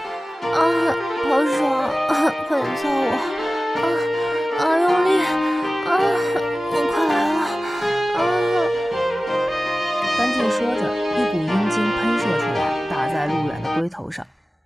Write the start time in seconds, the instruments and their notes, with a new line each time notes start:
0.04 cavaquinho F4 A4 C5 F5, violin G4
0.41 upright bass A#1, cavaquinho D4 A#4 D5 F5, violin F4, trumpet A#4
0.79 cavaquinho D4 A#4 D5 F5
1.00 trumpet G4
1.09 trumpet A4
1.16 cavaquinho D4 A#4 D5 F5, trumpet A#4
1.45 trumpet C5
1.52 upright bass D#2, violin D#4, cavaquinho G4 A#4 D#5 G5
1.80 trumpet D5
1.89 cavaquinho G4 A#4 D#5 G5, trumpet D#5
2.09 cavaquinho G4 A#4 D#5 G5
2.27 violin D#4, cavaquinho G4 A#4 D#5 G5
2.47 violin F4
2.57 trumpet A4
2.64 upright bass F2, violin D#4, cavaquinho F4 A4 C5 F5, trumpet G4
3.01 cavaquinho F4 A4 C5 F5
3.21 trumpet F4
3.30 trumpet G4
3.38 cavaquinho F4 A4 C5 F5, trumpet A4
3.74 upright bass A#1, violin D4, cavaquinho D4 A#4 D5 F5, trumpet A#4
4.13 cavaquinho D4 A#4 D5 F5, violin F4
4.32 violin D#4
4.50 violin D4, cavaquinho D4 A#4 D5 F5, trumpet A4
4.69 trumpet G4
4.87 upright bass D#2, violin C4, trumpet F4, cavaquinho G4 A#4 D#5 G5
5.07 trumpet D#4
5.25 trumpet D#4, cavaquinho G4 A#4 D#5 G5
5.62 upright bass C2, trumpet G4, cavaquinho G4 A#4 D#5 G5
5.99 upright bass A#1, cavaquinho D4 A#4 D5 F5, violin D4, trumpet A#4
6.35 cavaquinho D4 A#4 D5 F5, violin D4
6.54 violin F4
6.71 upright bass G1, cavaquinho D4 A#4 D5 F5, trumpet A#4
6.92 trumpet G#4
7.08 upright bass G#1, cavaquinho F4 G#4 C5 F5, trumpet G4, violin G4
7.29 trumpet F4
7.45 cavaquinho F4 G#4 C5 F5, trumpet F4, violin G#4
7.81 upright bass C2, cavaquinho F4 G#4 C5 F5, trumpet G#4
8.18 upright bass A#1, cavaquinho D4 A#4 D5 F5, violin A#4, trumpet D5
8.54 cavaquinho D4 A#4 D5 F5
8.74 cavaquinho D4 A#4 D5 F5
8.91 upright bass F2, cavaquinho D4 A#4 D5 F5, violin G4, trumpet C5
9.11 trumpet A#4
9.16 trumpet C5
9.20 trumpet A#4
9.27 upright bass C2, violin section G3 D#4 C5, cavaquinho D#4 G4 C5 D#5, violin F4, trumpet C5
9.48 trumpet D#5
9.65 cavaquinho D#4 G4 C5 D#5
10.02 upright bass G2, cavaquinho D#4 G4 C5 D#5, trumpet D#5
10.22 cavaquinho D#4 G4 C5 D#5
10.38 upright bass G#1, violin section G#3 C5, cavaquinho D#4 G#4 C5 D#5, violin D#4, trumpet C5
10.59 trumpet A#4
10.75 cavaquinho D#4 G#4 C5 D#5, trumpet G#4
10.94 cavaquinho D#4 G#4 C5 D#5
11.11 upright bass F2, cavaquinho D#4 G#4 C5 D#5, trumpet G#4
11.47 upright bass A#1, cavaquinho D4 A#4 D5 F5, violin D4, trumpet F4, violin section F4 D5
11.51 violin section A#3
11.55 trumpet G4
11.64 trumpet F4
11.83 violin C4, cavaquinho D4 A#4 D5 F5
12.03 violin D4
12.19 upright bass A#1, cavaquinho D4 A#4 D5 F5, trumpet A#4
12.38 cavaquinho D4 A#4 D5 F5, trumpet G#4
12.55 upright bass D#2, violin section G3 D#4 A#4, violin D#4, cavaquinho G4 A#4 D#5 G5, trumpet G4
12.90 violin D#4, cavaquinho G4 A#4 D#5 G5
13.09 violin D4
13.28 upright bass A#1, violin D#4, cavaquinho G4 A#4 D#5 G5
13.63 upright bass D#2, trumpet D#4, violin D#4, cavaquinho G4 A#4 D#5 G5